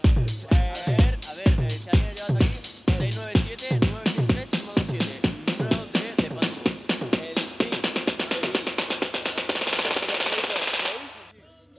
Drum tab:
HH |----o-------o-------o-------o---|----o-----o-o-------o-------o---|----o-------o-------o-------o---|----o-------o-------o-------o---|
SH |x-x-x-x-x-x-x-x-x-x-x-x-x-x-x-x-|x-x-x-x-x-x-x-x-x-x-x-x-x-x-x-x-|x-x-x-x-x-x-x-x-x-x-x-x-x-x-x-x-|x-x-x-x-x-x-x-x-x-x-x-x-x-x-x-x-|
SD |o-------o-------o-------o-------|o-------o-------o-------o-------|o---o---o---o---o---o---o---o---|o---o---o---o---o---o---o---o---|
T2 |--o-----------o-----------o-----|------o-----------o-----------o-|------o-----------o-----------o-|----------o-----------o---------|
BD |o-------o-------o-------o-------|o-------o-------o-------o-------|o-------o-------o-------o-------|o-------o-------o-------o-------|

HH |----o-------o-------o-------o---|----o-----o-o-------o-----------|
SH |x-x-x-x-x-x-x-x-x-x-x-x-x-x-x-x-|x-x-x-x-x-x-x-x-x-x-x-x---------|
SD |o-o-o-o-o-o-o-o-o-o-o-o-o-o-o-o-|oooooooooooooooooooooooo--------|
T2 |--o-----------o-----------o-----|------o-----------o-------------|
BD |o-------o-------o-------o-------|o-------o-------o---------------|